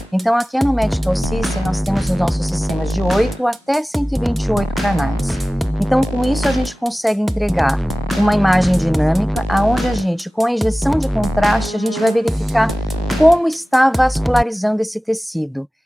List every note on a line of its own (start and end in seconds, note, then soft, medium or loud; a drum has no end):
0.19 closed hi-hat medium
0.40 open hi-hat loud
0.61 kick loud
0.61 closed hi-hat medium
0.82 1.22 G#1 loud
0.82 closed hi-hat medium
0.92 kick loud
1.03 closed hi-hat medium
1.24 1.43 D#1 loud
1.24 closed hi-hat medium
1.44 1.64 A1 loud
1.44 snare loud
1.44 closed hi-hat medium
1.65 1.84 G#1 loud
1.65 closed hi-hat medium
1.86 2.26 F#1 loud
1.86 closed hi-hat medium
1.97 kick medium
1.97 snare soft
2.07 open hi-hat loud
2.28 2.68 G#1 loud
2.28 kick loud
2.28 closed hi-hat medium
2.49 closed hi-hat medium
2.69 3.30 G#1 loud
2.69 closed hi-hat medium
2.90 closed hi-hat medium
3.11 snare loud
3.11 closed hi-hat medium
3.32 closed hi-hat medium
3.53 closed hi-hat medium
3.74 open hi-hat medium
3.94 kick loud
3.94 closed hi-hat medium
4.15 4.55 G#1 loud
4.15 closed hi-hat medium
4.26 kick loud
4.36 closed hi-hat medium
4.57 4.76 D#1 loud
4.57 closed hi-hat medium
4.78 5.18 A1 loud
4.78 snare loud
4.78 closed hi-hat medium
4.99 closed hi-hat medium
5.19 5.59 F#1 medium
5.19 closed hi-hat medium
5.30 kick medium
5.30 snare soft
5.40 open hi-hat medium
5.61 6.01 G#1 medium
5.61 kick loud
5.61 closed hi-hat medium
5.82 closed hi-hat soft
6.03 6.64 G#1 medium
6.03 closed hi-hat medium
6.24 closed hi-hat medium
6.44 snare loud
6.44 closed hi-hat medium
6.65 closed hi-hat medium
6.86 closed hi-hat medium
7.07 open hi-hat medium
7.28 kick loud
7.28 closed hi-hat medium
7.49 7.89 G#1 loud
7.49 closed hi-hat soft
7.59 kick loud
7.69 closed hi-hat medium
7.90 8.09 D#1 loud
7.90 closed hi-hat medium
8.11 8.30 A1 loud
8.11 snare loud
8.11 closed hi-hat medium
8.32 8.51 G#1 loud
8.32 closed hi-hat soft
8.53 8.93 F#1 medium
8.53 closed hi-hat medium
8.63 kick medium
8.63 snare soft
8.74 open hi-hat medium
8.94 9.34 G#1 loud
8.94 kick loud
8.94 closed hi-hat medium
9.15 closed hi-hat medium
9.36 9.97 G#1 loud
9.36 closed hi-hat medium
9.57 closed hi-hat medium
9.78 snare loud
9.78 closed hi-hat medium
9.99 closed hi-hat medium
10.20 closed hi-hat medium
10.40 open hi-hat medium
10.61 kick loud
10.61 closed hi-hat medium
10.82 11.22 G#1 loud
10.82 closed hi-hat medium
10.93 kick loud
11.03 closed hi-hat medium
11.24 11.43 D#1 medium
11.24 open hi-hat medium
11.44 11.64 G#1 loud
11.44 snare loud
11.44 closed hi-hat medium
11.44 swell medium
11.65 closed hi-hat medium
11.86 closed hi-hat medium
11.97 snare soft
12.07 open hi-hat loud
12.28 12.68 G#1 medium
12.28 kick loud
12.28 closed hi-hat medium
12.28 crash medium
12.49 closed hi-hat medium
12.69 13.30 G#1 medium
12.69 closed hi-hat medium
12.90 closed hi-hat medium
13.11 snare loud
13.11 closed hi-hat medium
13.32 closed hi-hat medium
13.53 closed hi-hat medium
13.74 open hi-hat loud
13.94 kick loud
13.94 closed hi-hat medium
14.15 14.43 G#1 loud
14.15 closed hi-hat medium
14.26 kick loud
14.36 closed hi-hat medium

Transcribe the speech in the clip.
Então, aqui no Medical System, nós temos nos nossos sistemas de 8 até 128 canais. Então, com isso, a gente consegue entregar uma imagem dinâmica, aonde a gente, com a injeção de contraste, a gente vai verificar como está vascularizando esse tecido.